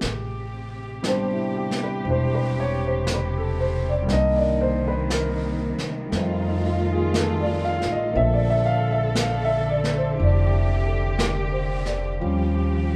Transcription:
Already playing: G#4
0.01 A1 C3 G4, brush sweep, snare
1.02 G3 B3 C4 D4, brush sweep, snare, hi-hat pedal
1.08 C5
1.33 E4
1.57 G4
1.71 snare
1.83 B4
2.03 E1 C4 D4 E4, brush sweep
2.10 C5
2.35 B4
2.60 C#5
2.87 C5
3.07 brush sweep, snare, hi-hat pedal
3.14 B4
3.38 A4
3.60 C5
3.89 D5
4.02 G3 A#3
4.09 C2 D#3 A#3 D4 D#5, brush sweep, snare
4.13 D#4
4.37 D5
4.61 C5
4.88 B4
5.10 A#4, brush sweep, snare, hi-hat pedal
5.78 muted upright bass stroke, snare
6.05 G3 A3
6.12 F2 D#3 A3 C4 F4, brush sweep, snare
6.16 D#4
6.41 D#4
6.66 F4
6.92 G#4
7.14 A4, brush sweep, snare, hi-hat pedal
7.41 D5
7.65 F5
7.82 A1, snare
7.92 D#5
8.13 A#1 D3 A#3 C4 D4 F4 A4 E5, brush sweep
8.34 D5
8.50 E5
8.66 F5
8.92 E5
9.15 brush sweep, snare, hi-hat pedal
9.20 F5
9.45 E5
9.70 D5
9.84 snare
9.97 C5
10.14 D4 E4 G4, brush sweep
10.20 F1 D5
10.86 A4
11.18 A#4, brush sweep, snare, hi-hat pedal
11.53 C5
11.86 D5, snare
12.19 D#2 F3 G3 C4 C#4 F4 G4, brush sweep

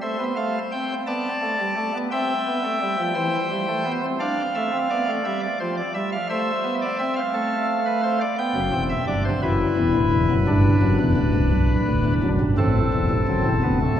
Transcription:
0.02 A3 C5 E5
0.19 B3
0.36 A3 F5
0.72 C4 G5
1.07 B3 D5 A5
1.41 A3
1.59 G3
1.77 A3
1.95 B3
2.11 C4 E5 G5
2.46 B3
2.64 A3
2.81 G3
2.98 F3
3.15 E3 C5
3.50 G3
3.68 A3
3.85 B3
4.02 C4
4.20 D4 D5 F5
4.55 A3 E5
4.73 C4
4.90 B3 D5
5.07 A3
5.25 G3 E5
5.43 D5
5.60 F3 C5
5.77 D5
5.94 G3 E5
6.12 F5
6.29 A3 C5 E5
6.64 B3
6.82 D5
6.99 C4 E5
7.16 F5
7.34 A3 A4
7.86 B4
8.03 C5
8.21 D5
8.38 B3 G5
8.55 F#1 F#2
8.72 E1 E2 C4
8.89 E5
9.07 G1 G2 D4 D5
9.25 C5
9.42 F#1 F#2 E4 B4
9.77 E1 E2
9.95 D1 D2
10.13 E1 E2
10.30 F#1 F#2
10.47 G1 G2 D4
10.82 F#1 F#2
11.00 E1 E2
11.17 D1 D2
11.34 C1 C2
11.52 B1
11.88 D1 D2
12.05 E1 E2
12.23 F#1 F#2
12.41 G1 G2
12.58 A1 A2 C4 A4
12.94 E1 E2
13.10 G1 G2
13.28 F#1 F#2
13.46 E1 E2
13.63 D1 D2 B3
13.81 A3

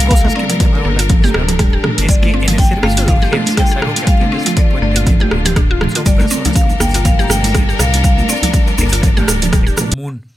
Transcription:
Already playing: C2 G3 D4 A4 A#4, impact
0.00 closed hi-hat, muted conga
0.11 G3 F5, kick, closed hi-hat
0.25 high conga
0.35 C4 D5, muted conga
0.49 F3, closed hi-hat, high conga
0.60 kick, closed hi-hat, low conga
0.75 muted conga
0.85 G1 A#3
0.99 F4, closed hi-hat
1.09 F3, kick, closed hi-hat, low conga
1.24 G4, muted conga, high conga
1.34 D1, cross-stick
1.48 closed hi-hat, low conga
1.59 G3, kick, cross-stick, closed hi-hat, mid tom, muted conga
1.73 G4
1.84 cross-stick, mid tom, high conga, low conga
1.98 G1, closed hi-hat, muted conga
2.09 D3 G3 A3 F4 D5, kick, closed hi-hat
2.23 high conga
2.34 C4, muted conga
2.47 F3, closed hi-hat, high conga
2.58 G5, kick, closed hi-hat, low conga
2.73 muted conga
2.83 G1 A3 F5, cross-stick
2.97 F4, closed hi-hat
3.08 F3 F5, kick, closed hi-hat, mid tom
3.22 G4, muted conga
3.32 cross-stick, high conga, low conga
3.46 closed hi-hat, high conga
3.57 G3 G5, kick, cross-stick, closed hi-hat, muted conga
3.72 G4
3.82 cross-stick, mid tom
3.96 closed hi-hat, muted conga
4.07 G3 F5, kick, closed hi-hat
4.21 high conga
4.32 C4, muted conga
4.46 F3, closed hi-hat, high conga
4.57 D5, kick, closed hi-hat, low conga
4.71 muted conga
4.82 G1 A3 D5
4.96 F4, closed hi-hat
5.06 F3, kick, closed hi-hat, low conga
5.20 G4, muted conga, high conga
5.31 D1, cross-stick
5.45 G4, closed hi-hat, low conga
5.56 D4, kick, cross-stick, closed hi-hat, mid tom, muted conga
5.71 F4
5.81 cross-stick, mid tom, high conga, low conga
5.95 F4, closed hi-hat, muted conga
6.06 G1 G3 D4 A4 A#4 D5, kick, closed hi-hat, shaker
6.20 high conga, djembe tone, shaker
6.30 C4, muted conga, shaker
6.45 F3, closed hi-hat, high conga, djembe bass, shaker
6.55 F5, kick, closed hi-hat, low conga, shaker
6.69 muted conga, djembe tone, shaker
6.80 G1 A#3 G5, cross-stick, djembe bass, shaker
6.94 F4, closed hi-hat, djembe slap, shaker
7.05 F3 F5, kick, closed hi-hat, mid tom, djembe slap, djembe tone, shaker
7.19 G4, muted conga, shaker
7.24 A#5
7.30 G1 G5, cross-stick, high conga, low conga, shaker
7.44 closed hi-hat, high conga, shaker
7.54 G3, kick, cross-stick, closed hi-hat, djembe tone, shaker
7.69 G4, shaker
7.79 C2 F5, cross-stick, mid tom, djembe slap, shaker
7.93 closed hi-hat, muted conga, djembe tone, shaker
8.04 G3 F5, kick, closed hi-hat, shaker
8.18 high conga, shaker
8.29 C4 D5, muted conga, shaker
8.43 F3, closed hi-hat, djembe tone, high conga, djembe bass, shaker
8.53 kick, closed hi-hat, low conga, shaker
8.67 muted conga, djembe slap, shaker
8.78 G1 A#3, djembe tone, djembe bass, shaker
8.92 F4, closed hi-hat, djembe slap, shaker
9.03 F3, kick, closed hi-hat, low conga, shaker
9.17 G4, muted conga, high conga, shaker
9.28 D1, cross-stick, djembe tone, shaker
9.42 closed hi-hat, low conga, shaker
9.53 G3, kick, cross-stick, closed hi-hat, mid tom, muted conga, shaker
9.67 G4, djembe tone, shaker
9.77 cross-stick, mid tom, high conga, low conga, shaker

